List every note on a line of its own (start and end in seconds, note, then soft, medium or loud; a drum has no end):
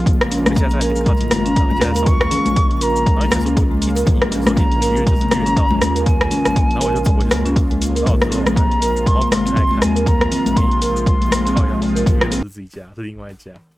0.00 8.02 G#3 medium
0.00 8.02 F4 medium
0.05 1.16 A#1 loud
0.05 8.02 C#3 medium
0.05 0.20 A#3 medium
0.05 8.02 A#3 medium
0.05 kick loud
0.05 closed hi-hat medium
0.05 low conga loud
0.05 cabasa soft
0.21 cross-stick loud
0.21 closed hi-hat soft
0.31 0.39 C#4 loud
0.31 open hi-hat loud
0.31 cabasa medium
0.46 cross-stick medium
0.46 closed hi-hat soft
0.46 high conga loud
0.46 cabasa soft
0.56 0.70 A#3 medium
0.56 1.03 A#5 medium
0.56 kick loud
0.56 closed hi-hat medium
0.56 cabasa soft
0.71 closed hi-hat soft
0.81 0.95 A#4 medium
0.81 open hi-hat loud
0.81 cabasa loud
0.96 cabasa medium
1.06 1.20 G#3 medium
1.06 2.08 A#5 loud
1.06 kick loud
1.06 closed hi-hat medium
1.06 cabasa soft
1.20 1.30 A#3 medium
1.20 closed hi-hat soft
1.20 high conga medium
1.31 1.78 G#1 medium
1.31 cross-stick medium
1.31 open hi-hat loud
1.31 high conga loud
1.31 cabasa medium
1.46 1.51 C#4 loud
1.46 closed hi-hat soft
1.46 cabasa medium
1.56 kick loud
1.56 closed hi-hat medium
1.56 cabasa soft
1.70 1.76 G#3 loud
1.70 high conga loud
1.81 2.28 D#2 medium
1.81 cross-stick medium
1.81 open hi-hat medium
1.81 high conga medium
1.81 cabasa medium
1.95 2.01 A#4 loud
1.95 closed hi-hat soft
1.95 cabasa soft
2.06 2.84 C#6 loud
2.06 kick loud
2.06 closed hi-hat medium
2.06 low conga loud
2.06 cabasa soft
2.21 cross-stick loud
2.21 closed hi-hat soft
2.31 2.39 C#4 loud
2.31 open hi-hat medium
2.31 high conga medium
2.31 low conga medium
2.31 cabasa loud
2.46 3.28 A#1 medium
2.46 closed hi-hat soft
2.46 high conga loud
2.46 cabasa medium
2.56 2.70 A#3 medium
2.56 kick loud
2.56 closed hi-hat medium
2.56 cabasa soft
2.71 closed hi-hat soft
2.81 2.95 A#4 loud
2.81 3.82 A#5 loud
2.81 open hi-hat loud
2.81 cabasa loud
2.96 cabasa medium
3.06 3.20 G#3 medium
3.06 kick loud
3.06 closed hi-hat medium
3.06 cabasa soft
3.21 3.30 A#3 medium
3.21 closed hi-hat soft
3.21 high conga medium
3.31 4.04 C#2 medium
3.31 cross-stick loud
3.31 open hi-hat medium
3.31 high conga loud
3.31 cabasa loud
3.46 3.52 C#4 loud
3.46 closed hi-hat soft
3.46 cabasa medium
3.57 kick loud
3.57 closed hi-hat medium
3.57 cabasa soft
3.71 3.77 G#3 loud
3.82 open hi-hat medium
3.82 cabasa medium
3.95 4.01 A#4 loud
3.95 open hi-hat medium
3.95 cabasa medium
4.06 5.17 A#1 loud
4.06 4.20 A#3 medium
4.06 kick loud
4.06 closed hi-hat medium
4.06 low conga loud
4.06 cabasa soft
4.22 cross-stick loud
4.22 closed hi-hat soft
4.31 4.39 C#4 loud
4.31 open hi-hat medium
4.31 cabasa loud
4.46 cross-stick medium
4.46 closed hi-hat soft
4.46 high conga loud
4.46 cabasa medium
4.56 4.70 A#3 medium
4.56 5.03 A#5 loud
4.56 kick loud
4.56 closed hi-hat medium
4.56 cabasa soft
4.71 closed hi-hat soft
4.81 4.95 A#4 loud
4.81 open hi-hat medium
4.81 cabasa loud
4.97 cabasa medium
5.06 5.20 G#3 medium
5.06 6.03 A#5 loud
5.06 kick loud
5.06 closed hi-hat medium
5.06 cabasa soft
5.21 5.30 A#3 medium
5.21 closed hi-hat soft
5.21 high conga medium
5.31 5.78 G#1 medium
5.31 cross-stick medium
5.31 open hi-hat medium
5.31 high conga loud
5.31 cabasa medium
5.46 5.52 C#4 loud
5.46 closed hi-hat soft
5.46 cabasa medium
5.56 kick loud
5.56 closed hi-hat medium
5.56 cabasa soft
5.71 5.77 G#3 loud
5.71 high conga loud
5.81 6.28 D#2 medium
5.81 cross-stick medium
5.81 open hi-hat medium
5.81 high conga medium
5.81 cabasa medium
5.96 6.02 A#4 loud
5.96 closed hi-hat soft
5.96 cabasa medium
6.06 6.20 A#3 medium
6.06 7.52 G#5 loud
6.06 kick loud
6.06 closed hi-hat medium
6.06 low conga loud
6.06 cabasa soft
6.21 cross-stick loud
6.21 closed hi-hat soft
6.31 6.39 C#4 loud
6.31 open hi-hat medium
6.31 high conga medium
6.31 low conga medium
6.31 cabasa medium
6.46 7.28 A#1 medium
6.46 cross-stick medium
6.46 closed hi-hat soft
6.46 high conga loud
6.46 cabasa medium
6.56 6.70 A#3 medium
6.56 kick loud
6.56 closed hi-hat medium
6.56 cabasa soft
6.71 closed hi-hat soft
6.81 6.95 A#4 loud
6.81 open hi-hat medium
6.81 cabasa loud
6.96 cabasa soft
7.06 7.20 G#3 medium
7.06 kick loud
7.06 closed hi-hat medium
7.06 cabasa soft
7.21 7.30 A#3 medium
7.21 closed hi-hat soft
7.21 high conga medium
7.31 8.03 C#2 loud
7.31 cross-stick loud
7.31 open hi-hat medium
7.31 high conga loud
7.31 cabasa loud
7.46 7.51 C#4 loud
7.46 closed hi-hat soft
7.46 cabasa medium
7.56 kick loud
7.56 closed hi-hat medium
7.56 cabasa soft
7.70 7.76 G#3 loud
7.70 closed hi-hat soft
7.82 open hi-hat medium
7.82 cabasa medium
7.95 8.01 A#4 loud
7.95 open hi-hat soft
7.95 cabasa medium
8.06 9.16 A#1 loud
8.06 12.43 C3 medium
8.06 12.43 F3 medium
8.06 12.43 G#3 medium
8.06 8.20 A#3 medium
8.06 12.43 F4 loud
8.06 kick loud
8.06 closed hi-hat medium
8.06 low conga loud
8.06 cabasa soft
8.21 cross-stick medium
8.21 closed hi-hat soft
8.31 8.39 C4 loud
8.31 open hi-hat medium
8.31 cabasa medium
8.46 cross-stick medium
8.46 closed hi-hat soft
8.46 high conga loud
8.46 cabasa medium
8.56 8.70 A#3 medium
8.56 9.09 A#5 loud
8.56 kick loud
8.56 closed hi-hat medium
8.56 cabasa soft
8.71 closed hi-hat soft
8.81 8.95 A#4 loud
8.81 open hi-hat medium
8.81 cabasa loud
8.97 cabasa soft
9.06 9.20 G#3 medium
9.06 9.31 C6 loud
9.06 kick loud
9.06 closed hi-hat medium
9.06 cabasa soft
9.21 9.30 A#3 medium
9.21 closed hi-hat soft
9.21 high conga medium
9.32 9.78 G#1 medium
9.32 9.84 C6 loud
9.32 cross-stick medium
9.32 open hi-hat medium
9.32 high conga loud
9.32 cabasa medium
9.46 9.52 C4 loud
9.46 closed hi-hat soft
9.46 cabasa soft
9.56 kick loud
9.56 closed hi-hat medium
9.56 cabasa soft
9.71 9.77 G#3 loud
9.71 high conga medium
9.81 10.28 D#2 medium
9.81 10.09 G#5 loud
9.81 cross-stick medium
9.81 open hi-hat medium
9.81 high conga medium
9.81 cabasa medium
9.96 10.02 A#4 loud
9.96 closed hi-hat soft
9.96 cabasa medium
10.06 10.20 A#3 medium
10.06 10.59 A#5 loud
10.06 kick loud
10.06 closed hi-hat medium
10.06 low conga loud
10.06 cabasa soft
10.21 cross-stick medium
10.21 closed hi-hat soft
10.32 10.39 C4 loud
10.32 open hi-hat medium
10.32 high conga medium
10.32 low conga medium
10.32 cabasa medium
10.46 11.28 A#1 medium
10.46 closed hi-hat soft
10.46 high conga loud
10.46 cabasa soft
10.56 10.70 A#3 medium
10.56 11.06 C6 loud
10.56 kick loud
10.56 closed hi-hat medium
10.56 cabasa soft
10.71 closed hi-hat soft
10.82 10.95 A#4 loud
10.82 open hi-hat medium
10.82 cabasa medium
10.96 cabasa soft
11.06 11.20 G#3 medium
11.06 11.78 C6 loud
11.06 kick loud
11.06 closed hi-hat medium
11.06 cabasa soft
11.20 11.30 A#3 medium
11.20 closed hi-hat soft
11.20 high conga medium
11.31 12.03 A#1 loud
11.31 cross-stick medium
11.31 open hi-hat medium
11.31 high conga loud
11.31 cabasa medium
11.45 11.51 C4 loud
11.45 closed hi-hat soft
11.45 cabasa medium
11.56 kick loud
11.56 closed hi-hat medium
11.56 cabasa soft
11.70 11.76 G#3 loud
11.82 open hi-hat medium
11.82 cabasa medium
11.95 12.01 A#4 loud
11.95 open hi-hat medium
11.95 cabasa soft
12.06 12.43 A#1 loud
12.06 kick loud
12.06 closed hi-hat medium
12.06 low conga loud
12.06 cabasa soft
12.21 cross-stick loud
12.21 closed hi-hat soft
12.31 12.39 C4 loud
12.31 open hi-hat medium
12.31 cabasa medium